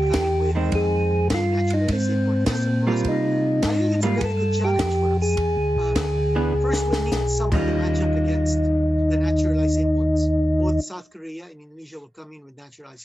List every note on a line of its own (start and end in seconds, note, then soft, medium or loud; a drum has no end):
0.00 0.12 D2 medium
0.00 0.51 G4 loud
0.14 0.70 E2 medium
0.14 kick soft
0.14 snare medium
0.14 hi-hat pedal medium
0.14 ride medium
0.55 1.27 D#3 medium
0.55 1.28 G#3 medium
0.55 1.28 C4 medium
0.72 1.28 F2 medium
0.72 1.28 G#4 medium
0.72 kick soft
0.72 ride medium
1.30 1.87 G2 medium
1.30 kick soft
1.30 snare medium
1.30 hi-hat pedal soft
1.30 ride medium
1.34 1.73 F4 medium
1.70 1.91 D#4 medium
1.70 ride soft
1.88 2.45 G#2 medium
1.88 kick soft
1.88 ride medium
1.93 2.45 C4 medium
2.46 3.03 A#2 medium
2.46 3.08 C4 medium
2.46 kick soft
2.46 snare medium
2.46 hi-hat pedal medium
2.46 ride medium
2.87 3.59 G3 medium
2.87 3.60 A#3 medium
2.87 3.60 F4 medium
3.04 3.61 C3 medium
3.04 4.00 D#4 medium
3.04 kick soft
3.04 ride soft
3.62 4.19 G#2 medium
3.62 kick soft
3.62 snare medium
3.62 hi-hat pedal medium
3.62 ride medium
4.03 4.19 G3 medium
4.03 4.19 A#3 medium
4.03 4.20 F4 medium
4.03 4.17 F4 medium
4.03 ride soft
4.18 4.77 G2 medium
4.18 4.22 G#4 medium
4.18 kick soft
4.18 ride medium
4.24 4.64 A4 medium
4.64 5.17 G4 loud
4.79 5.35 F2 medium
4.79 kick soft
4.79 snare medium
4.79 hi-hat pedal medium
4.79 ride medium
5.22 7.49 G#4 medium
5.37 5.56 E2 medium
5.37 kick soft
5.37 ride medium
5.57 5.76 D2 medium
5.75 5.94 B1 medium
5.95 6.52 D2 medium
5.95 kick soft
5.95 snare medium
5.95 hi-hat pedal medium
5.95 ride medium
6.35 6.52 E3 medium
6.35 6.52 B3 medium
6.35 6.52 D4 medium
6.35 6.52 G#4 medium
6.52 7.10 C#2 medium
6.73 snare medium
6.93 snare medium
7.11 7.50 B1 medium
7.11 snare medium
7.11 hi-hat pedal medium
7.52 10.79 D#2 medium
7.52 10.93 D#3 medium
7.52 10.94 G3 medium
7.52 10.95 C#4 medium
7.52 10.80 D#4 medium
7.52 10.96 F4 medium
7.52 kick soft
7.52 crash medium